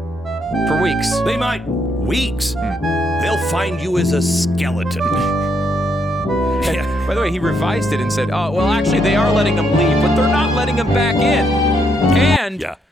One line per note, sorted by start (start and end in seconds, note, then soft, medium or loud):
0.00 0.46 E2 medium
0.00 0.47 E2 soft
0.00 0.46 E3 soft
0.00 0.46 B3 soft
0.00 0.47 D4 soft
0.00 0.47 G4 soft
0.25 0.38 E5 medium
0.41 0.53 F5 medium
0.51 1.61 A1 medium
0.51 1.62 A1 soft
0.51 1.62 A2 soft
0.51 1.61 E3 soft
0.51 1.61 A3 soft
0.51 1.62 C#4 soft
0.51 1.63 G4 soft
0.51 1.12 G5 medium
1.12 1.40 C#5 medium
1.40 1.53 E5 soft
1.66 2.76 B1 medium
1.66 2.76 B1 soft
1.66 2.76 B2 soft
1.66 2.75 D3 soft
1.66 2.76 A3 soft
1.66 2.76 B3 soft
1.66 2.77 F4 soft
2.56 2.69 F5 medium
2.70 2.76 G5 medium
2.80 3.91 E2 medium
2.80 3.91 E2 soft
2.80 3.90 D3 soft
2.80 3.91 E3 soft
2.80 3.90 G#3 soft
2.80 3.91 B3 soft
2.80 3.41 G#5 medium
2.85 3.92 E4 soft
3.41 3.67 B4 medium
3.70 3.83 D5 medium
3.95 5.05 F2 medium
3.95 5.06 F2 soft
3.95 5.05 C3 soft
3.95 5.05 F3 soft
3.95 5.06 A3 soft
3.95 5.06 E4 soft
4.85 4.91 C5 medium
5.00 6.24 D5 medium
5.09 6.20 G1 soft
5.09 6.20 G1 medium
5.09 6.20 G2 soft
5.09 6.19 D3 soft
5.09 6.20 G3 soft
5.09 6.21 B3 soft
5.09 6.21 G4 medium
6.24 7.36 C2 soft
6.24 7.36 C2 medium
6.24 7.36 B2 soft
6.24 7.36 C3 soft
6.24 7.35 G3 soft
6.24 7.37 E4 soft
6.28 6.68 B4 medium
6.72 7.15 C5 medium
7.16 7.28 D5 medium
7.40 8.52 G#1 medium
7.40 8.52 G#1 soft
7.40 8.52 G#2 soft
7.40 8.51 C3 soft
7.40 8.52 F#3 soft
7.40 8.52 G#3 soft
7.40 8.26 C5 medium
7.44 8.53 D#4 soft
8.56 8.82 C#2 medium
8.56 8.82 C#2 soft
8.56 8.82 C#3 soft
8.56 8.82 F3 soft
8.56 8.82 G#3 soft
8.56 8.81 C#4 soft
8.56 8.81 F4 soft
8.56 8.82 F4 soft
8.56 8.81 G#4 soft
8.56 8.99 C#5 medium
8.85 9.68 G#1 medium
8.85 9.69 G#1 medium
8.85 9.69 G#2 medium
8.85 9.68 C#3 medium
8.85 9.68 F3 medium
8.85 9.69 G#3 medium
8.85 9.68 C#4 medium
8.85 9.68 F4 medium
8.85 9.68 G#4 medium
8.89 9.70 F4 medium
9.03 9.45 D#5 medium
9.47 9.74 C#5 medium
9.71 10.82 D2 medium
9.71 10.82 D3 medium
9.71 10.82 F3 medium
9.71 10.82 G#3 medium
9.71 10.81 D4 medium
9.71 10.81 F4 medium
9.71 10.83 F4 medium
9.71 10.81 G#4 medium
9.75 10.03 D5 medium
10.03 10.16 F5 medium
10.17 10.30 F5 medium
10.31 10.74 G#5 medium
10.87 11.11 G1 medium
10.87 11.12 G1 soft
10.87 11.12 G2 soft
10.87 11.11 D3 soft
10.87 11.11 G3 soft
10.87 11.11 B3 soft
10.87 11.12 B3 soft
10.87 11.11 D4 soft
10.87 11.12 G4 soft
10.87 11.29 F5 medium
11.14 11.97 D2 medium
11.14 11.98 D2 medium
11.14 11.98 D3 medium
11.14 11.98 G3 medium
11.14 11.97 B3 medium
11.14 11.98 B3 medium
11.14 11.98 D4 medium
11.14 11.98 G4 medium
11.18 11.99 G4 medium
11.32 11.74 G5 medium
11.74 12.03 F5 medium
12.00 12.36 F#1 medium
12.00 12.36 F#2 medium
12.00 12.36 D3 medium
12.00 12.36 F#3 medium
12.00 12.36 A3 medium
12.00 12.36 C4 medium
12.00 12.36 D4 medium
12.00 12.36 F#4 medium
12.00 12.32 F#5 medium
12.04 12.36 F#4 medium
12.32 12.36 A5 medium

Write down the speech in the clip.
For weeks. They might weeks. Hmm. They'll find you as a skeleton. yeah. By the way, he revised it and said, "Oh, well, actually, they are letting him leave, but they're not letting him back in, and yeah.